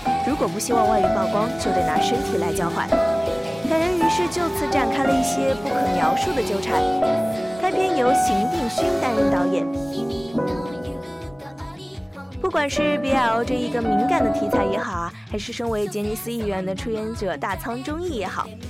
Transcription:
<<
  \new Staff \with { instrumentName = "Grand piano" } { \time 6/8 \key e \minor \tempo 4. = 58 g''4 fis''8 e''4 fis''8 | g''4. e''4. | \key b \minor a''4 g''8 eis''4 fis''8 | g''4 fis''8 e''4 fis''8 |
fis''4 e''8 cis''4. | b'4. r4. | d''4. fis''8 e''8 b'8 | }
  \new Staff \with { instrumentName = "Grand piano" } { \clef bass \time 6/8 \key e \minor e,8 e8 <b g'>8 a,8 e8 <c' a'>8 | g,8 g8 e8 b8 b'8 b8 | \key b \minor e,8 g8 <cis' g'>8 eis,8 gis8 <cis' b'>8 | e,8 fis8 <cis' ais'>8 d,8 fis8 <d' b'>8 |
e,8 e8 <cis' g'>8 fis,8 e8 <ais g'>8 | <b,, d b fis'>2. | b,,8 b8 d8 fis,8 d8 b8 | }
>>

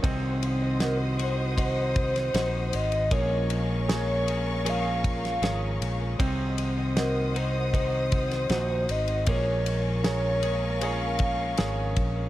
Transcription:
<<
  \new Staff \with { instrumentName = "String section" } { \time 4/4 \key bes \minor \tempo 4 = 78 <c'' ees'' ges'' ees'''>1 | <bes' f'' aes'' des'''>1 | <c'' ees'' ges'' ees'''>1 | <bes' f'' aes'' des'''>1 | }
  \new Staff \with { instrumentName = "Soft synth lead" } { \time 4/4 \key bes \minor r4 bes'8 c''8 c''4. ees''8 | des''4 des''4 f''8 f''4 r8 | r4 bes'8 c''8 c''4. ees''8 | des''4 des''4 f''8 f''4 r8 | }
  \new Staff \with { instrumentName = "Grand piano" } { \time 4/4 \key bes \minor c'4 <ges' c'' ees''>4 <ges' c'' ees''>4 <ges' c'' ees''>4 | bes4 <aes' bes' des''>4 <aes' bes' des''>4 <aes' bes' des''>4 | c'4 <ges' c'' ees''>4 <ges' c'' ees''>4 <ges' c'' ees''>4 | bes4 <aes' bes' des''>4 <aes' bes' des''>4 <aes' bes' des''>4 | }
  \new Staff \with { instrumentName = "Clean electric guitar" } { \time 4/4 \key bes \minor <c ees c' ees' ges'>4. <c' ees' ges'>8 <ees c' ees' ges'>4 <ees c' ees' ges'>4 | <bes, f aes des' aes'>4. <aes des' aes'>8 <f aes des' aes'>4 <f aes des' aes'>4 | <c ees c' ees' ges'>4. <c' ees' ges'>8 <ees c' ees' ges'>4 <ees c' ees' ges'>4 | <bes, f aes des' aes'>4. <aes des' aes'>8 <f aes des' aes'>4 <f aes des' aes'>4 | }
  \new Staff \with { instrumentName = "Fingered electric bass" } { \clef bass \time 4/4 \key bes \minor c,2. bes,,8 aes,,8 | bes,,2. aes,,8 bes,,8 | c,2. bes,,8 aes,,8 | bes,,2. aes,,8 bes,,8 | }
  \new DrumStaff \with { instrumentName = "Drums" } \drummode { \time 4/4 <bd cymr>8 cymr8 <cymr sn>8 cymr8 <bd cymr>8 <bd cymr>16 <cymr sn>16 <cymr sn>8 cymr16 cymr16 | <bd cymr>8 cymr8 <cymr sn>8 cymr8 cymr8 <bd cymr>16 <cymr sn>16 <cymr sn>8 cymr8 | <bd cymr>8 cymr8 <cymr sn>8 cymr8 <bd cymr>8 <bd cymr>16 <cymr sn>16 <cymr sn>8 cymr16 cymr16 | <bd cymr>8 cymr8 <cymr sn>8 cymr8 cymr8 <bd cymr>8 <cymr sn>8 <bd cymr>8 | }
>>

